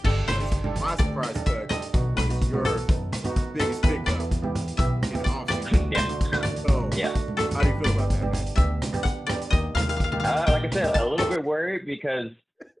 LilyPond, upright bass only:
\new Staff \with { instrumentName = "Upright bass" } { \clef bass \time 4/4 \key g \major \tempo 4 = 126 g,,8 g,,4. d,8 r4. | b,,8 b,,4. fis,8 r4. | e,8 e,4. b,,8 r4. | d,8 d,4. a,,8 r4. |
g,,8 g,,4. d,8 r4. | ees,8 ees,4. bes,,8 r4. | }